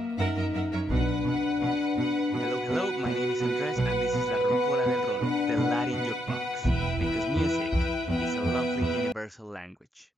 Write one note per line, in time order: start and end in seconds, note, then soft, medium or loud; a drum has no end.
0.00 0.18 A#3 medium
0.18 0.26 F#2 soft
0.18 0.90 D#4 medium
0.18 0.35 A#4 soft
0.18 0.35 E5 soft
0.18 0.35 F#5 soft
0.36 0.44 F#2 soft
0.36 0.44 A#4 soft
0.36 0.44 D#5 soft
0.36 0.45 E5 soft
0.54 0.62 F#2 soft
0.54 0.62 A#4 soft
0.54 0.61 E5 soft
0.54 0.63 F#5 soft
0.72 0.80 F#2 soft
0.72 0.79 A#4 soft
0.72 0.80 C#5 soft
0.72 0.79 E5 soft
0.90 1.23 B1 soft
0.90 0.98 B2 soft
0.90 2.33 D4 medium
0.90 1.26 B4 soft
0.90 1.25 F#5 soft
0.90 taiko soft
1.26 1.34 B2 soft
1.26 1.61 B4 soft
1.26 1.61 F#5 soft
1.62 1.70 B2 soft
1.62 1.97 B4 soft
1.62 1.97 F#5 soft
1.97 2.05 B2 soft
1.97 2.33 B4 soft
1.97 2.31 F#5 soft
1.97 2.32 F#5 soft
2.32 2.41 B2 soft
2.32 3.76 F#4 medium
2.32 2.69 B4 soft
2.32 2.68 F#5 soft
2.69 2.77 B2 soft
2.69 3.05 B4 soft
2.69 3.04 F#5 soft
2.69 3.03 F#5 soft
3.04 3.13 B2 soft
3.04 3.41 B4 soft
3.04 3.39 F#5 soft
3.04 3.41 F#5 soft
3.41 3.49 B2 soft
3.41 3.77 B4 soft
3.41 3.76 F#5 soft
3.41 3.77 F#5 soft
3.77 4.11 B1 soft
3.77 3.86 B2 soft
3.77 5.19 B4 medium
3.77 4.13 B4 soft
3.77 4.12 F#5 soft
4.13 4.22 B2 soft
4.13 4.50 B4 soft
4.13 4.48 F#5 soft
4.49 4.58 B2 soft
4.49 4.86 B4 soft
4.49 4.83 F#5 soft
4.49 4.84 F#5 soft
4.84 4.93 B2 soft
4.84 5.22 B4 soft
4.84 5.19 F#5 soft
4.84 5.20 F#5 soft
5.20 5.29 B2 soft
5.20 5.93 D4 medium
5.20 5.57 B4 soft
5.20 5.55 F#5 soft
5.56 5.65 B2 soft
5.56 5.93 B4 soft
5.56 5.90 F#5 soft
5.56 5.91 F#5 soft
5.91 6.01 B2 soft
5.91 6.29 B4 soft
5.91 6.26 F#5 soft
5.91 6.27 F#5 soft
6.27 6.37 B2 soft
6.27 6.63 B4 soft
6.27 6.63 F#5 soft
6.27 6.64 F#5 soft
6.64 6.98 E1 medium
6.64 6.72 E2 soft
6.64 8.04 E4 medium
6.64 7.00 B4 soft
6.64 7.00 E5 soft
6.64 6.99 G5 soft
6.64 taiko soft
7.00 7.08 E2 soft
7.00 7.36 B4 soft
7.00 7.35 E5 soft
7.00 7.36 G5 soft
7.37 7.45 E2 soft
7.37 7.72 B4 soft
7.37 7.72 E5 soft
7.37 7.71 G5 soft
7.72 7.81 E2 soft
7.72 8.08 B4 soft
7.72 8.08 E5 soft
7.72 8.08 G5 soft
7.72 taiko soft
8.08 8.17 E2 soft
8.08 9.12 B3 medium
8.08 8.44 B4 soft
8.08 8.43 E5 soft
8.08 8.43 G5 soft
8.45 8.53 E2 soft
8.45 8.80 B4 soft
8.45 8.80 E5 soft
8.45 8.80 G5 soft
8.80 8.88 E2 soft
8.80 9.12 B4 soft
8.80 9.12 E5 soft
8.80 9.12 G5 soft